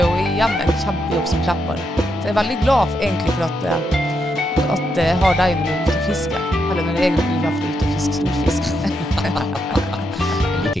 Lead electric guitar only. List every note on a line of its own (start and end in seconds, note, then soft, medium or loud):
0.05 0.24 A5 medium
0.26 0.46 G5 medium
0.47 1.72 G5 medium
3.94 4.35 F5 medium
4.38 5.21 F#5 medium
5.25 5.65 G5 medium
5.67 5.87 E5 medium
5.90 6.09 D5 medium
6.11 6.30 B4 medium
6.33 6.53 A4 medium
6.53 6.73 G4 medium
6.76 6.95 E4 medium
6.98 7.17 D4 medium
7.20 7.39 B3 medium
7.43 9.31 D4 medium
10.21 10.41 G4 medium
10.43 10.63 A#4 medium
10.65 10.73 D5 medium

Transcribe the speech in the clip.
jo igjen en kjempejobb som klepper. Så jeg er veldig glad egentlig for at, uh, at jeg har deg når vi er ute og fisker. Eller når jeg er i hvert fall er ute og fisker storfisk. Jeg liker